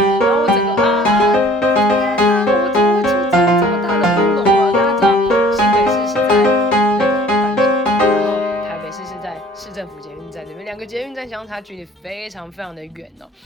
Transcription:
Already playing: G3 G4 G5
0.20 A#3 A#4 C#5
0.48 G3 G4 G5
0.77 A#3 A#4 C#5
1.05 G#3 G#4 G#5
1.20 G#3 G#4 G#5
1.34 C4 C5 D#5
1.62 C4 C5 D#5
1.76 G#3 G#4 G#5
1.90 C4 C5 D#5
2.18 G#3 G#4 G#5
2.47 C4 C5 C#5
2.75 G#3 G#4 G#5
3.04 C4 C5 C#5
3.32 F3 F4 F5
3.47 F3 F4 F5
3.62 G#3 G#4 A#4
3.89 G#3 G#4 A#4
4.03 F3 F4 F5
4.17 G#3 G#4 A#4
4.45 G3 G4 G5
4.74 A#3 A#4 C#5
5.02 G3 G4 G5
5.30 A#3 A#4 C#5
5.59 G#3 G#4 G#5
5.73 G#3 G#4 G#5
5.86 C4 C5 D#5
6.15 C4 C5 D#5
6.29 G#3 G#4 G#5
6.44 C4 C5 D#5
6.71 G#3 G#4 G#5
7.00 C4 C5 C#5
7.28 G#3 G#4 G#5
7.57 C4 C5 C#5
7.86 G#3 G#4 G#5
7.99 G#3 D#4 G4 G#4 C5 D#5

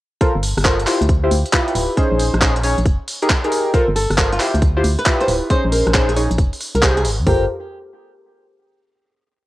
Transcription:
0.21 F4 A4 A#4 C5, kick, closed hi-hat
0.35 G1
0.43 open hi-hat
0.57 G1, cross-stick, open hi-hat
0.65 F4 A4 A#4 C5, kick, clap
0.80 closed hi-hat
0.87 E4 F4 G4 C5, clap, open hi-hat
1.01 D2, closed hi-hat
1.09 kick, closed hi-hat
1.24 E4 F4 G4 C5
1.31 D2, open hi-hat
1.46 closed hi-hat
1.53 E4 F4 G4 B4, kick, clap
1.68 closed hi-hat
1.75 D1, open hi-hat
1.97 C#4 D#4 G#4 C5, kick, closed hi-hat
2.12 A#1
2.19 open hi-hat
2.34 A#1, cross-stick, closed hi-hat
2.41 C#4 D#4 G#4 C5, kick, clap
2.56 closed hi-hat
2.63 C#4 D#4 G#4 C#5, open hi-hat
2.78 A#1, closed hi-hat
2.86 kick, closed hi-hat
3.08 open hi-hat
3.22 D#4 G4 G#4 A#4, closed hi-hat
3.30 kick, clap
3.44 D#4 G4 G#4 A#4, closed hi-hat
3.52 open hi-hat
3.74 F4 A4 A#4 C5, kick, closed hi-hat
3.88 G1
3.96 A4, open hi-hat
4.10 G1, cross-stick, open hi-hat
4.18 F4 A4 A#4 C5, kick, clap
4.32 F4, closed hi-hat
4.40 E4 F4 G4 C5, clap, open hi-hat
4.54 D2, closed hi-hat
4.62 kick, closed hi-hat
4.77 E4 F4 G4 C5
4.84 D2, open hi-hat
4.99 B4, closed hi-hat
5.06 E4 F4 G4 B4, kick, clap
5.20 C5, closed hi-hat
5.28 D1, open hi-hat
5.50 C#4 D#4 G#4 C5, kick, closed hi-hat
5.65 A#1
5.72 A#4, open hi-hat
5.87 A#1, cross-stick, closed hi-hat
5.94 C#4 D#4 G#4 C5, kick, clap
6.09 G#4, cross-stick, closed hi-hat
6.16 C#4 D#4 G#4 C#5, open hi-hat
6.31 A#1, closed hi-hat
6.38 F1, kick, closed hi-hat
6.53 open hi-hat
6.61 open hi-hat
6.75 C2 A#4, closed hi-hat
6.83 D#4 G4 G#4 C5, kick, clap
6.97 G#4, closed hi-hat
7.05 G#1, open hi-hat
7.19 F2
7.27 G1 F4 G4 A4 A#4 C5, kick, floor tom, open hi-hat

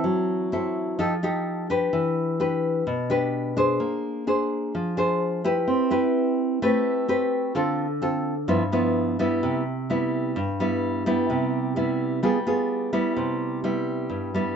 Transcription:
Already playing: C4 E4 A4
0.04 F#3
0.52 C4 E4 A4
0.99 F3 D#4 G4 A4
1.23 D#4 G4 A4
1.70 D4 G4 B4
1.93 E3
2.40 D4 G4 B4
2.87 B2
3.10 D4 G4 B4
3.57 D4 G#4 C5
3.80 A#3
4.27 D4 G#4 C5
4.75 F3
4.97 D4 G#4 C5
5.44 E4 G4 B4
5.68 C4
5.91 E4 G4 B4
6.62 A3 C4 G4 B4
7.08 C4 G4 B4
7.55 D3 C4 F4 A4
8.02 C4 F4 A4
8.48 G2 F3 B3 E4
8.72 F3 B3 E4
9.19 G3 B3 E4
9.43 C3
9.90 G3 B3 E4
10.36 G2
10.60 G3 B3 E4
11.06 G3 B3 E4
11.30 C3
11.76 G3 B3 E4
12.23 G3 B3 F4 G#4
12.47 B3 F4 G#4
12.93 G3 B3 E4
13.17 C3
13.64 G3 B3 E4
14.10 G2
14.35 G3 B3 E4

